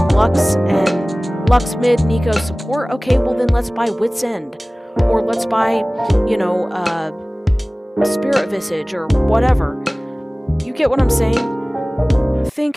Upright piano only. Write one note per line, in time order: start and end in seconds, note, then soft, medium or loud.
0.00 0.12 D5 medium
0.00 0.12 G5 medium
0.00 0.33 A5 medium
0.00 0.12 C6 medium
0.00 0.12 D6 medium
0.09 0.26 F3 medium
0.09 0.26 C4 medium
0.09 0.27 D#4 medium
0.09 0.27 G4 medium
0.09 0.28 A4 medium
0.14 0.28 D5 medium
0.33 0.55 F3 medium
0.33 0.56 C4 medium
0.33 0.56 D#4 medium
0.33 0.57 G4 medium
0.33 0.57 A4 medium
0.38 0.58 D#5 medium
0.70 1.69 F3 medium
0.70 1.69 C4 medium
0.70 1.70 D#4 medium
0.70 1.70 G4 medium
0.70 1.71 A4 medium
0.75 1.71 D5 medium
3.09 4.14 A#3 medium
3.09 4.14 F4 medium
3.09 4.15 A4 medium
3.09 4.16 C5 medium
3.14 4.16 D5 medium
4.96 5.73 A#3 medium
4.96 5.73 F4 medium
4.96 5.74 A4 medium
4.96 5.35 C5 medium
5.01 5.37 D5 medium
5.36 5.59 C5 soft
5.36 5.59 F5 medium
5.61 5.72 D5 medium
5.61 5.73 G5 medium
5.74 5.96 D5 medium
5.74 5.96 A5 medium
5.98 6.34 F5 soft
5.98 6.33 A#5 medium
6.09 7.14 G#3 medium
6.09 7.14 D#4 medium
6.09 7.15 F#4 medium
6.09 7.16 A#4 medium
6.14 7.16 C5 medium
7.97 8.73 G#3 medium
7.97 8.73 D#4 medium
7.97 8.74 F#4 medium
7.97 8.75 A#4 medium
8.01 8.75 D#5 medium
9.09 10.14 C#3 medium
9.09 10.15 G#3 medium
9.09 10.15 D#4 medium
9.09 10.15 F4 medium
9.13 10.16 G4 medium
9.13 10.16 C5 medium
10.97 11.73 C#3 medium
10.97 11.73 G#3 medium
10.97 11.74 D#4 medium
10.97 11.75 F4 medium
10.97 11.75 G4 medium
11.02 11.08 A4 medium
11.08 11.40 A#4 medium
11.37 11.72 F5 medium
11.37 11.71 A#5 medium
11.74 11.97 C#5 medium
11.74 11.96 G5 medium
11.98 12.34 A#4 medium
11.98 12.33 D#5 medium
12.09 12.49 C3 medium
12.09 12.49 A#3 medium
12.09 12.49 D4 medium
12.09 12.49 D#4 medium
12.14 12.49 C5 medium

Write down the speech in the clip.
Lux and Lux mid Neeko support? Okay, well then let's buy Wit's End or let's buy, you know, uh, Spirit Visage or whatever. You get what I'm saying? Think